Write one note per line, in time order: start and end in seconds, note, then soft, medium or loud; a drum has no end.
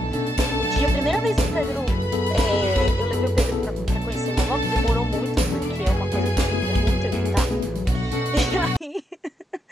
0.00 1.85 A3 medium
0.00 1.85 B3 medium
0.00 1.86 D4 medium
0.00 0.06 D4 soft
0.00 1.47 A4 loud
0.00 0.06 A4 soft
0.00 1.47 A5 loud
0.12 0.32 B2 loud
0.12 0.27 C#4 medium
0.12 0.27 D4 medium
0.12 0.27 A4 medium
0.12 closed hi-hat medium
0.26 closed hi-hat soft
0.38 0.57 B1 loud
0.38 kick loud
0.38 snare loud
0.38 tambourine medium
0.51 0.63 C#4 medium
0.51 0.63 D4 medium
0.51 0.64 A4 medium
0.51 closed hi-hat soft
0.62 0.82 B2 loud
0.62 0.77 B2 medium
0.62 0.77 F#3 medium
0.62 open hi-hat medium
0.76 0.89 C#4 medium
0.76 0.89 D4 medium
0.76 0.89 A4 medium
0.76 kick medium
0.76 snare soft
0.76 closed hi-hat soft
0.88 1.07 B1 loud
0.88 1.02 B2 medium
0.88 1.02 F#3 medium
0.88 kick loud
0.88 closed hi-hat medium
1.01 closed hi-hat soft
1.13 1.32 B2 loud
1.13 1.26 C#4 medium
1.13 1.25 D4 medium
1.13 1.25 A4 medium
1.13 closed hi-hat medium
1.27 1.31 D4 soft
1.27 1.31 A4 soft
1.27 closed hi-hat medium
1.38 1.57 E2 loud
1.38 1.51 B2 medium
1.38 1.51 F#3 medium
1.38 kick loud
1.38 snare loud
1.38 tambourine loud
1.51 1.63 C#4 medium
1.51 1.62 D4 medium
1.51 1.63 E4 medium
1.51 1.62 A4 medium
1.51 1.63 E5 medium
1.62 1.82 E1 medium
1.62 1.68 D4 soft
1.62 1.71 F#4 medium
1.62 1.68 A4 soft
1.62 1.71 F#5 medium
1.62 open hi-hat medium
1.71 1.79 G#4 medium
1.71 1.79 G#5 medium
1.76 1.88 A4 medium
1.76 1.88 A5 medium
1.76 closed hi-hat soft
1.87 2.07 F#1 loud
1.87 3.85 F#3 medium
1.87 2.02 F#3 medium
1.87 3.85 E4 medium
1.87 3.86 G#4 medium
1.87 3.85 A4 medium
1.87 3.85 B4 medium
1.87 3.60 B4 loud
1.87 3.60 B5 loud
1.87 kick loud
1.87 closed hi-hat medium
2.02 2.06 G#4 soft
2.02 2.06 A4 soft
2.02 closed hi-hat soft
2.12 2.32 F#2 medium
2.12 2.26 B3 medium
2.12 2.26 E4 medium
2.12 2.26 G#4 medium
2.12 2.26 A4 medium
2.12 closed hi-hat medium
2.26 closed hi-hat medium
2.38 2.57 F#1 loud
2.38 kick loud
2.38 snare loud
2.38 tambourine medium
2.51 2.63 B3 medium
2.51 2.63 E4 medium
2.51 2.63 G#4 medium
2.51 2.64 A4 medium
2.62 2.82 F#2 loud
2.62 2.77 F#3 medium
2.62 open hi-hat medium
2.76 2.88 B3 medium
2.76 2.88 E4 medium
2.76 2.88 G#4 medium
2.76 2.88 A4 medium
2.76 kick medium
2.76 snare soft
2.76 closed hi-hat soft
2.88 3.08 F#1 loud
2.88 3.02 F#3 medium
2.88 kick loud
2.88 closed hi-hat medium
3.01 closed hi-hat soft
3.13 3.32 F#2 medium
3.13 3.26 B3 medium
3.13 3.26 E4 medium
3.13 3.25 G#4 medium
3.13 3.26 A4 medium
3.13 closed hi-hat medium
3.26 3.31 G#4 soft
3.26 3.31 A4 soft
3.26 closed hi-hat medium
3.38 3.57 B1 medium
3.38 kick loud
3.38 snare loud
3.38 tambourine loud
3.52 3.64 B3 medium
3.52 3.64 E4 medium
3.52 3.63 G#4 medium
3.52 3.64 A4 medium
3.52 closed hi-hat soft
3.63 3.82 A1 loud
3.63 closed hi-hat medium
3.76 3.87 F#3 medium
3.76 closed hi-hat soft
3.87 4.07 B1 loud
3.87 4.02 B2 medium
3.87 4.02 F#3 medium
3.87 5.85 A3 medium
3.87 5.85 B3 medium
3.87 5.85 D4 medium
3.87 5.31 A4 loud
3.87 5.31 A5 loud
3.87 kick loud
3.87 closed hi-hat medium
4.01 4.06 D4 soft
4.01 4.07 A4 soft
4.01 closed hi-hat soft
4.12 4.33 B2 loud
4.12 4.27 C#4 medium
4.12 4.27 D4 medium
4.12 4.28 A4 medium
4.12 closed hi-hat medium
4.26 closed hi-hat soft
4.37 4.57 B1 loud
4.37 kick loud
4.37 snare loud
4.37 tambourine medium
4.52 4.64 C#4 medium
4.52 4.64 D4 medium
4.52 4.64 A4 medium
4.62 4.83 B2 loud
4.62 4.77 B2 medium
4.62 4.77 F#3 medium
4.62 open hi-hat medium
4.76 4.88 C#4 medium
4.76 4.89 D4 medium
4.76 4.88 A4 medium
4.76 kick medium
4.76 snare soft
4.76 closed hi-hat soft
4.88 5.07 B1 loud
4.88 5.02 B2 medium
4.88 5.02 F#3 medium
4.88 kick loud
4.88 closed hi-hat medium
5.12 5.32 B2 loud
5.12 5.26 C#4 medium
5.12 5.26 D4 medium
5.12 5.26 A4 medium
5.12 closed hi-hat medium
5.26 5.31 D4 soft
5.26 5.31 A4 soft
5.26 closed hi-hat medium
5.37 5.57 E2 loud
5.37 5.52 B2 medium
5.37 5.52 F#3 medium
5.37 5.46 A3 medium
5.37 5.46 A4 medium
5.37 kick loud
5.37 snare loud
5.37 tambourine loud
5.45 5.54 B3 medium
5.45 5.54 B4 medium
5.50 5.64 C#4 medium
5.50 5.62 C#4 medium
5.50 5.63 D4 medium
5.50 5.63 A4 medium
5.50 5.62 C#5 medium
5.50 closed hi-hat soft
5.62 5.82 E1 medium
5.62 5.71 D4 medium
5.62 5.69 D4 soft
5.62 5.69 A4 soft
5.62 5.71 D5 medium
5.62 closed hi-hat medium
5.70 5.79 E4 medium
5.70 5.79 E5 medium
5.75 5.87 F#4 medium
5.75 5.87 F#5 loud
5.75 closed hi-hat soft
5.86 6.07 F#1 loud
5.86 7.85 F#3 medium
5.86 6.02 F#3 medium
5.86 7.85 A3 medium
5.86 7.85 E4 medium
5.86 7.85 G#4 medium
5.86 7.59 G#4 medium
5.86 7.85 B4 medium
5.86 7.59 G#5 loud
5.86 kick loud
5.86 closed hi-hat medium
6.01 6.06 E4 soft
6.01 6.06 G#4 soft
6.11 6.32 F#2 loud
6.11 6.27 A3 medium
6.11 6.27 B3 medium
6.11 6.27 E4 medium
6.11 6.27 G#4 medium
6.11 closed hi-hat medium
6.25 closed hi-hat medium
6.37 6.57 F#1 loud
6.37 kick loud
6.37 snare loud
6.37 tambourine medium
6.52 6.63 A3 medium
6.52 6.63 B3 medium
6.52 6.64 E4 medium
6.52 6.64 G#4 medium
6.61 6.82 F#2 loud
6.61 6.76 F#3 medium
6.61 open hi-hat medium
6.75 6.88 A3 medium
6.75 6.88 B3 medium
6.75 6.88 E4 medium
6.75 6.88 G#4 medium
6.75 kick loud
6.75 closed hi-hat medium
6.87 7.07 F#1 loud
6.87 7.01 F#3 medium
6.87 kick loud
6.87 closed hi-hat medium
7.12 7.32 F#2 loud
7.12 7.26 A3 medium
7.12 7.26 B3 medium
7.12 7.25 E4 medium
7.12 7.25 G#4 medium
7.12 closed hi-hat medium
7.25 7.31 E4 soft
7.25 7.31 G#4 soft
7.25 closed hi-hat medium
7.37 7.57 B1 loud
7.37 kick loud
7.37 snare loud
7.37 tambourine loud
7.50 7.63 A3 medium
7.50 7.63 B3 medium
7.50 7.63 E4 medium
7.50 7.63 G#4 medium
7.50 closed hi-hat soft
7.62 7.82 A1 loud
7.62 closed hi-hat medium
7.75 7.86 F#3 medium
7.75 closed hi-hat soft
7.86 8.07 B1 loud
7.86 8.01 B2 medium
7.86 8.01 F#3 medium
7.86 8.77 A3 medium
7.86 8.77 B3 medium
7.86 8.77 D4 medium
7.86 8.77 F#4 loud
7.86 8.77 F#5 loud
7.86 kick loud
7.86 closed hi-hat medium
8.01 8.06 D4 soft
8.01 8.06 A4 soft
8.11 8.32 B2 loud
8.11 8.26 C#4 medium
8.11 8.26 D4 medium
8.11 8.26 A4 medium
8.11 closed hi-hat medium
8.26 closed hi-hat medium
8.37 8.57 B1 loud
8.37 kick loud
8.37 snare loud
8.37 tambourine medium
8.50 8.63 C#4 medium
8.50 8.63 D4 medium
8.50 8.63 A4 medium
8.50 closed hi-hat soft
8.62 8.76 B2 medium
8.62 8.77 B2 loud
8.62 8.76 F#3 medium
8.62 open hi-hat medium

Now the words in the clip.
Uhum. O dia, a primeira vez que o Pedro. É, eu levei o Pedro pra conhecer minha avó, que demorou muito, porque é uma coisa que eu queria muito evitar. Uhum. E aí.